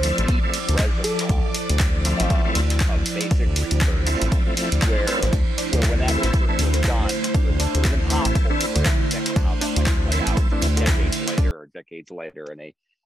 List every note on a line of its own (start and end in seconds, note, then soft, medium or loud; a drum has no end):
0.00 0.12 D2 loud
0.00 5.29 F3 medium
0.00 0.40 F3 medium
0.00 0.40 A3 medium
0.00 0.40 C4 medium
0.00 11.51 E4 medium
0.00 0.40 E4 medium
0.00 0.28 C5 medium
0.00 11.51 C5 medium
0.00 5.34 D5 medium
0.00 5.34 D6 medium
0.00 open hi-hat loud
0.00 ride medium
0.18 0.26 A1 loud
0.18 closed hi-hat medium
0.28 kick loud
0.28 closed hi-hat medium
0.28 ride medium
0.43 0.59 F3 medium
0.43 0.59 A3 medium
0.43 0.59 C4 medium
0.43 0.59 E4 medium
0.54 open hi-hat loud
0.54 ride medium
0.69 0.76 D2 medium
0.69 closed hi-hat medium
0.69 ride soft
0.79 kick loud
0.79 snare loud
0.79 clap loud
0.79 closed hi-hat soft
0.79 ride medium
1.04 1.76 A4 medium
1.04 open hi-hat medium
1.04 ride medium
1.19 snare soft
1.19 closed hi-hat medium
1.29 1.40 D2 loud
1.29 kick loud
1.29 closed hi-hat soft
1.29 ride medium
1.54 open hi-hat loud
1.54 ride medium
1.69 2.14 D2 loud
1.69 closed hi-hat medium
1.79 kick loud
1.79 snare loud
1.79 clap loud
1.79 closed hi-hat soft
1.79 ride medium
2.04 2.41 F3 medium
2.04 2.41 A3 medium
2.04 2.42 C4 medium
2.04 2.42 E4 medium
2.04 open hi-hat medium
2.04 ride medium
2.20 2.27 A1 loud
2.20 snare soft
2.20 closed hi-hat medium
2.30 kick loud
2.30 closed hi-hat medium
2.30 ride medium
2.45 2.61 F3 medium
2.45 2.61 A3 medium
2.45 2.61 C4 medium
2.45 2.61 E4 medium
2.55 2.89 D2 medium
2.55 snare soft
2.55 open hi-hat loud
2.55 ride medium
2.70 snare soft
2.70 closed hi-hat medium
2.80 kick loud
2.80 snare loud
2.80 clap loud
2.80 closed hi-hat soft
2.80 ride medium
2.96 3.03 D2 medium
3.06 open hi-hat medium
3.06 ride medium
3.21 snare soft
3.21 closed hi-hat medium
3.31 kick loud
3.31 closed hi-hat soft
3.31 ride medium
3.46 3.63 D2 medium
3.56 open hi-hat loud
3.56 ride medium
3.71 4.15 D2 loud
3.71 closed hi-hat medium
3.81 kick loud
3.81 snare loud
3.81 clap loud
3.81 closed hi-hat soft
3.81 ride medium
4.06 4.43 F3 medium
4.06 4.43 A3 medium
4.06 4.43 C4 medium
4.06 4.44 E4 medium
4.06 open hi-hat medium
4.06 ride medium
4.21 4.29 A1 loud
4.21 closed hi-hat medium
4.32 kick loud
4.32 closed hi-hat medium
4.32 ride medium
4.46 4.55 F3 medium
4.46 4.55 A3 medium
4.46 4.55 C4 medium
4.46 4.55 E4 medium
4.56 4.69 F3 medium
4.56 4.70 A3 medium
4.56 4.70 C4 medium
4.56 4.70 E4 medium
4.56 open hi-hat loud
4.56 ride medium
4.72 4.80 D2 medium
4.72 closed hi-hat medium
4.72 ride soft
4.82 5.01 F3 medium
4.82 5.01 A3 medium
4.82 5.01 C4 medium
4.82 5.01 D4 medium
4.82 kick loud
4.82 snare loud
4.82 clap loud
4.82 closed hi-hat soft
4.82 ride medium
5.07 5.20 F3 loud
5.07 5.20 A3 medium
5.07 5.20 C4 medium
5.07 5.21 E4 loud
5.07 open hi-hat medium
5.07 ride medium
5.22 5.30 A1 medium
5.22 snare medium
5.22 closed hi-hat medium
5.33 5.44 D2 loud
5.33 11.51 A3 medium
5.33 5.42 D4 medium
5.33 11.51 C5 medium
5.33 11.51 C6 medium
5.33 kick loud
5.33 closed hi-hat soft
5.33 ride medium
5.58 5.64 D4 medium
5.58 open hi-hat loud
5.58 ride medium
5.73 6.17 D2 loud
5.73 closed hi-hat medium
5.83 5.90 E4 medium
5.83 kick loud
5.83 snare loud
5.83 clap loud
5.83 closed hi-hat medium
5.83 ride medium
6.08 6.45 E3 medium
6.08 6.45 A3 medium
6.08 6.45 C4 medium
6.08 6.45 E4 medium
6.08 open hi-hat medium
6.08 ride medium
6.23 6.31 A1 loud
6.23 snare soft
6.23 closed hi-hat medium
6.33 kick loud
6.33 closed hi-hat soft
6.33 ride medium
6.48 6.64 E3 medium
6.48 6.64 A3 medium
6.48 6.64 C4 medium
6.48 6.53 D4 medium
6.48 6.64 E4 medium
6.58 6.93 D2 medium
6.58 snare soft
6.58 open hi-hat loud
6.58 ride medium
6.73 6.78 D3 medium
6.73 snare soft
6.73 closed hi-hat medium
6.84 6.90 E4 medium
6.84 kick loud
6.84 snare loud
6.84 clap loud
6.84 closed hi-hat soft
6.84 ride medium
6.99 7.06 D2 medium
7.09 open hi-hat medium
7.09 ride medium
7.24 snare medium
7.24 closed hi-hat medium
7.34 7.44 D4 medium
7.34 kick loud
7.34 closed hi-hat medium
7.34 ride medium
7.49 7.67 D2 medium
7.60 7.66 D4 medium
7.60 open hi-hat loud
7.60 ride medium
7.75 8.19 D2 loud
7.75 closed hi-hat medium
7.85 7.91 E4 medium
7.85 kick loud
7.85 snare loud
7.85 clap loud
7.85 closed hi-hat soft
7.85 ride medium
8.09 8.46 E3 medium
8.09 8.46 A3 medium
8.09 8.47 C4 medium
8.09 8.47 E4 medium
8.09 open hi-hat medium
8.09 ride medium
8.25 8.33 A1 loud
8.25 closed hi-hat medium
8.35 kick loud
8.35 closed hi-hat medium
8.35 ride medium
8.50 8.66 E3 medium
8.50 8.66 A3 medium
8.50 8.66 C4 medium
8.50 8.55 D4 medium
8.50 8.66 E4 medium
8.60 open hi-hat loud
8.60 ride medium
8.75 8.83 D2 medium
8.75 8.80 D3 medium
8.75 closed hi-hat medium
8.75 ride soft
8.86 8.92 E4 medium
8.86 kick loud
8.86 snare loud
8.86 clap loud
8.86 closed hi-hat medium
8.86 ride medium
9.11 open hi-hat medium
9.11 ride medium
9.26 snare soft
9.26 closed hi-hat medium
9.36 9.47 D2 loud
9.36 9.46 D4 medium
9.36 kick loud
9.36 closed hi-hat medium
9.36 ride medium
9.61 9.68 D4 medium
9.61 open hi-hat loud
9.61 ride medium
9.76 10.20 D2 loud
9.76 closed hi-hat medium
9.86 9.93 E4 medium
9.86 kick loud
9.86 snare loud
9.86 clap loud
9.86 closed hi-hat medium
9.86 ride medium
10.11 10.48 E3 medium
10.11 10.48 A3 medium
10.11 10.48 C4 medium
10.11 10.49 E4 medium
10.11 open hi-hat medium
10.11 ride medium
10.26 10.34 A1 loud
10.26 snare soft
10.26 closed hi-hat medium
10.37 kick loud
10.37 closed hi-hat medium
10.37 ride medium
10.51 10.67 E3 medium
10.51 10.67 A3 medium
10.51 10.68 C4 medium
10.51 10.56 D4 medium
10.51 10.68 E4 medium
10.61 10.96 D2 medium
10.61 snare soft
10.61 open hi-hat loud
10.61 ride medium
10.77 10.82 D3 medium
10.77 snare soft
10.77 closed hi-hat medium
10.87 10.94 E4 medium
10.87 kick loud
10.87 snare loud
10.87 clap loud
10.87 closed hi-hat medium
10.87 ride medium
11.02 11.10 D2 medium
11.12 open hi-hat medium
11.12 ride medium
11.28 snare soft
11.28 closed hi-hat medium
11.38 11.47 D4 medium
11.38 kick loud
11.38 closed hi-hat medium
11.38 ride medium